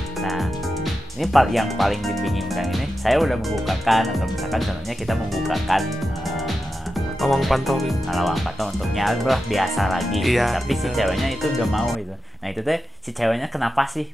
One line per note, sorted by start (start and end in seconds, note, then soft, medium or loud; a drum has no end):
0.00 0.14 F3 medium
0.00 0.14 D#4 medium
0.00 0.14 G#4 medium
0.00 0.14 A#4 medium
0.00 0.14 A#5 medium
0.06 closed hi-hat medium
0.16 0.61 F3 loud
0.16 0.61 D#4 medium
0.16 0.61 G#4 medium
0.16 0.61 A#4 medium
0.16 0.61 G#5 loud
0.16 cross-stick medium
0.16 open hi-hat medium
0.16 shaker medium
0.30 closed hi-hat medium
0.40 kick loud
0.40 shaker medium
0.53 0.61 F1 medium
0.53 snare medium
0.53 closed hi-hat medium
0.63 0.73 F2 medium
0.63 0.87 F3 medium
0.63 0.87 D#4 medium
0.63 0.87 G#4 medium
0.63 0.87 A#4 medium
0.63 0.87 G5 medium
0.63 open hi-hat loud
0.63 shaker medium
0.77 0.84 G#1 medium
0.77 closed hi-hat medium
0.86 kick loud
0.86 snare loud
0.86 clap loud
0.86 shaker medium
1.10 open hi-hat medium
1.23 1.31 C2 medium
1.23 closed hi-hat medium
1.33 1.50 A#3 loud
1.33 1.50 D#4 medium
1.33 1.50 A#4 medium
1.33 1.50 C5 medium
1.33 1.50 G#5 loud
1.33 kick loud
1.33 shaker medium
1.47 2.00 A#1 loud
1.47 snare soft
1.57 2.01 A#3 medium
1.57 2.01 D#4 medium
1.57 2.01 A#4 medium
1.57 2.01 C5 medium
1.57 2.01 C6 medium
1.57 snare medium
1.57 open hi-hat loud
1.57 shaker medium
1.70 cross-stick medium
1.70 closed hi-hat medium
1.70 closed hi-hat soft
1.80 kick loud
1.80 snare loud
1.80 clap loud
1.80 shaker medium
1.94 snare soft
1.94 closed hi-hat medium
2.04 2.48 A#3 loud
2.04 2.48 D#4 medium
2.04 2.48 A#4 medium
2.04 2.48 C5 medium
2.04 2.48 A#5 loud
2.04 open hi-hat medium
2.04 shaker medium
2.17 closed hi-hat medium
2.17 closed hi-hat soft
2.27 kick loud
2.27 shaker medium
2.41 snare soft
2.41 closed hi-hat medium
2.51 2.61 A#1 medium
2.51 2.75 A#3 medium
2.51 2.75 D#4 medium
2.51 2.75 A#4 medium
2.51 2.75 C5 medium
2.51 2.75 G#5 medium
2.51 snare medium
2.51 open hi-hat loud
2.51 shaker medium
2.64 2.81 F2 medium
2.64 closed hi-hat medium
2.73 kick loud
2.73 snare loud
2.73 clap loud
2.73 shaker medium
2.87 3.17 C2 loud
2.87 snare medium
2.97 open hi-hat medium
2.97 shaker medium
3.11 cross-stick medium
3.11 closed hi-hat medium
3.20 3.76 C2 loud
3.20 3.37 C3 loud
3.20 3.37 D#4 medium
3.20 3.37 A#4 medium
3.20 3.37 C5 medium
3.20 3.37 G5 loud
3.20 kick loud
3.20 shaker medium
3.44 3.89 C3 medium
3.44 3.89 D#4 medium
3.44 3.89 A#4 medium
3.44 3.89 C5 medium
3.44 3.89 C6 medium
3.44 open hi-hat loud
3.44 shaker medium
3.57 cross-stick medium
3.57 snare soft
3.57 closed hi-hat medium
3.67 kick loud
3.67 snare loud
3.67 clap loud
3.67 shaker loud
3.81 closed hi-hat soft
3.91 4.36 C3 loud
3.91 4.36 D#4 medium
3.91 4.36 A#4 medium
3.91 4.36 C5 medium
3.91 4.36 A#5 loud
3.91 cross-stick medium
3.91 open hi-hat medium
3.91 shaker medium
4.05 closed hi-hat medium
4.15 kick loud
4.15 shaker medium
4.28 4.36 C2 medium
4.28 snare soft
4.28 closed hi-hat medium
4.38 4.48 G1 medium
4.38 4.62 C3 medium
4.38 4.62 D#4 medium
4.38 4.62 A#4 medium
4.38 4.62 C5 medium
4.38 4.62 G5 medium
4.38 open hi-hat loud
4.38 shaker medium
4.52 4.59 D#2 medium
4.52 closed hi-hat medium
4.61 kick loud
4.61 snare loud
4.61 clap loud
4.61 shaker medium
4.85 open hi-hat medium
4.99 5.06 D#1 medium
4.99 closed hi-hat medium
5.08 5.25 D#3 medium
5.08 5.25 D#4 medium
5.08 5.25 G4 medium
5.08 5.25 D5 medium
5.08 5.25 F5 loud
5.08 kick loud
5.08 shaker medium
5.22 5.75 D#1 loud
5.22 snare soft
5.32 5.76 D#3 medium
5.32 5.76 D#4 medium
5.32 5.76 G4 medium
5.32 5.76 D5 medium
5.32 5.76 A#5 medium
5.32 snare medium
5.32 open hi-hat loud
5.32 shaker medium
5.45 cross-stick medium
5.45 closed hi-hat soft
5.45 closed hi-hat medium
5.55 kick loud
5.55 snare loud
5.55 clap loud
5.55 shaker medium
5.69 snare soft
5.69 closed hi-hat medium
5.79 6.23 D#3 loud
5.79 6.23 D#4 medium
5.79 6.23 G4 medium
5.79 6.23 D5 medium
5.79 6.23 G5 loud
5.79 open hi-hat medium
5.79 shaker medium
5.92 closed hi-hat medium
5.92 closed hi-hat soft
6.02 kick loud
6.02 shaker medium
6.16 snare soft
6.16 closed hi-hat soft
6.26 6.36 A#1 medium
6.26 6.50 D#3 medium
6.26 6.50 D#4 medium
6.26 6.50 G4 medium
6.26 6.50 D5 medium
6.26 6.50 F5 medium
6.26 snare medium
6.26 open hi-hat loud
6.26 shaker medium
6.39 closed hi-hat medium
6.49 kick loud
6.49 snare loud
6.49 clap loud
6.49 shaker medium
6.63 6.79 G1 medium
6.63 snare medium
6.63 closed hi-hat soft
6.72 open hi-hat medium
6.72 shaker medium
6.86 6.93 A#1 medium
6.86 cross-stick medium
6.86 closed hi-hat medium
6.96 7.51 F1 loud
6.96 7.12 F3 medium
6.96 7.12 D#4 medium
6.96 7.12 G#4 medium
6.96 7.12 A#4 medium
6.96 7.12 G5 loud
6.96 11.95 C6 medium
6.96 kick loud
6.96 shaker medium
7.19 7.64 F3 medium
7.19 7.64 D#4 medium
7.19 7.64 G#4 medium
7.19 7.64 A#4 medium
7.19 7.64 A#5 medium
7.19 open hi-hat loud
7.19 shaker medium
7.33 cross-stick medium
7.33 snare medium
7.33 closed hi-hat medium
7.43 kick loud
7.43 snare loud
7.43 clap loud
7.43 shaker medium
7.56 closed hi-hat soft
7.66 8.11 F3 loud
7.66 8.11 D#4 medium
7.66 8.11 G#4 medium
7.66 8.11 A#4 medium
7.66 8.11 G#5 loud
7.66 cross-stick medium
7.66 open hi-hat medium
7.66 shaker medium
7.80 closed hi-hat medium
7.89 kick loud
7.89 shaker medium
8.03 8.11 F1 medium
8.03 snare soft
8.03 closed hi-hat medium
8.13 8.23 F2 medium
8.13 8.37 F3 medium
8.13 8.37 D#4 medium
8.13 8.37 G#4 medium
8.13 8.37 A#4 medium
8.13 8.37 G5 medium
8.13 open hi-hat loud
8.13 shaker medium
8.27 8.34 G#1 medium
8.27 closed hi-hat medium
8.36 kick loud
8.36 snare loud
8.36 clap loud
8.36 shaker medium
8.60 open hi-hat medium
8.74 8.81 C2 medium
8.74 closed hi-hat medium
8.83 9.00 A#3 medium
8.83 9.00 D#4 medium
8.83 9.00 A#4 medium
8.83 9.00 C5 medium
8.83 9.00 G#5 loud
8.83 kick loud
8.83 shaker medium
8.97 9.50 A#1 loud
8.97 snare soft
9.07 9.51 A#3 medium
9.07 9.51 D#4 medium
9.07 9.51 A#4 medium
9.07 9.51 C5 medium
9.07 9.51 C6 medium
9.07 snare medium
9.07 open hi-hat loud
9.07 shaker medium
9.20 cross-stick medium
9.20 closed hi-hat soft
9.20 closed hi-hat medium
9.30 kick loud
9.30 snare loud
9.30 clap loud
9.30 shaker medium
9.44 snare medium
9.44 closed hi-hat medium
9.53 9.98 A#3 loud
9.53 9.98 D#4 loud
9.53 9.98 A#4 medium
9.53 9.98 C5 medium
9.53 9.98 A#5 loud
9.53 open hi-hat medium
9.53 shaker medium
9.67 closed hi-hat medium
9.67 closed hi-hat soft
9.77 kick loud
9.77 shaker loud
9.91 snare soft
9.91 closed hi-hat medium
10.01 10.11 A#1 medium
10.01 10.25 A#3 medium
10.01 10.25 D#4 medium
10.01 10.25 A#4 medium
10.01 10.25 C5 medium
10.01 10.25 G#5 medium
10.01 snare medium
10.01 open hi-hat loud
10.01 shaker medium
10.14 10.31 F2 medium
10.14 closed hi-hat medium
10.24 kick loud
10.24 snare loud
10.24 clap loud
10.24 shaker medium
10.38 10.67 C2 loud
10.38 snare medium
10.47 open hi-hat medium
10.47 shaker medium
10.61 cross-stick medium
10.61 closed hi-hat medium
10.71 11.26 C2 loud
10.71 10.87 C3 medium
10.71 10.87 D#4 medium
10.71 10.87 A#4 medium
10.71 10.87 C5 medium
10.71 10.87 G5 loud
10.71 kick loud
10.71 shaker medium
10.94 11.39 C3 medium
10.94 11.39 D#4 medium
10.94 11.39 A#4 medium
10.94 11.39 C5 medium
10.94 11.39 C6 medium
10.94 open hi-hat loud
10.94 shaker medium
11.08 cross-stick medium
11.08 snare medium
11.08 closed hi-hat medium
11.18 kick loud
11.18 snare loud
11.18 clap loud
11.18 shaker medium
11.31 closed hi-hat medium
11.41 11.86 C3 loud
11.41 11.86 D#4 medium
11.41 11.86 A#4 medium
11.41 11.86 C5 medium
11.41 11.86 A#5 loud
11.41 cross-stick medium
11.41 open hi-hat medium
11.41 shaker medium
11.55 closed hi-hat medium
11.65 kick loud
11.65 shaker medium
11.78 11.86 C2 medium
11.78 snare soft
11.78 closed hi-hat medium
11.88 11.95 G1 medium
11.88 11.95 C3 medium
11.88 11.95 D#4 medium
11.88 11.95 A#4 medium
11.88 11.95 C5 medium
11.88 11.95 G5 medium
11.88 open hi-hat loud
11.88 shaker medium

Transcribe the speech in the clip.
nah ini yang paling dibingungkan ini saya udah membukakan atau misalkan contohnya kita membukakan uh, untuk lawang ya, pantau gitu. lawang pantau untuk nyablah biasa lagi gitu. Iya, tapi si ceweknya itu gak mau itu nah itu teh si ceweknya kenapa sih